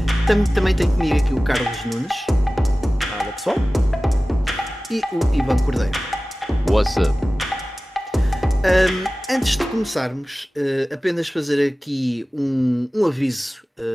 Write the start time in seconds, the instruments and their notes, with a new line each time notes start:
Already playing: 808-style bass A1
0.09 clap, closed hi-hat
0.27 closed hi-hat, low woodblock
0.46 808-style bass A1, closed hi-hat
0.56 clap, low woodblock
0.64 kick
0.82 kick, closed hi-hat
1.01 low woodblock
1.11 kick, low woodblock
1.19 closed hi-hat
1.37 kick
1.55 clap, closed hi-hat
1.66 low woodblock
1.74 closed hi-hat
1.92 closed hi-hat
2.10 low woodblock
2.29 kick, closed hi-hat
2.47 low woodblock
2.58 kick, low woodblock
2.65 closed hi-hat
2.83 kick, closed hi-hat
3.02 clap, closed hi-hat
3.20 closed hi-hat, low woodblock
3.38 closed hi-hat
3.49 clap
3.57 kick
3.75 kick, closed hi-hat
3.93 low woodblock
4.04 kick, low woodblock
4.12 closed hi-hat
4.30 kick
4.48 clap, closed hi-hat
4.59 low woodblock
4.67 closed hi-hat
4.85 closed hi-hat
5.03 low woodblock
5.21 kick, closed hi-hat
5.40 low woodblock
5.50 kick, low woodblock
5.58 closed hi-hat
5.76 kick, closed hi-hat
5.94 clap, closed hi-hat
6.13 closed hi-hat, low woodblock
6.31 closed hi-hat
6.42 clap, low woodblock
6.49 kick
6.68 kick, closed hi-hat
6.86 low woodblock
6.97 kick, low woodblock
7.04 closed hi-hat
7.22 kick
7.41 clap, closed hi-hat
7.52 low woodblock
7.59 closed hi-hat
7.78 closed hi-hat
7.96 low woodblock
8.14 kick, closed hi-hat
8.33 closed hi-hat, low woodblock
8.43 kick, low woodblock
8.51 closed hi-hat
8.69 kick, closed hi-hat
8.87 clap, closed hi-hat
9.06 closed hi-hat, low woodblock
9.24 closed hi-hat
9.35 clap, low woodblock
9.42 kick, closed hi-hat
9.60 snare, clap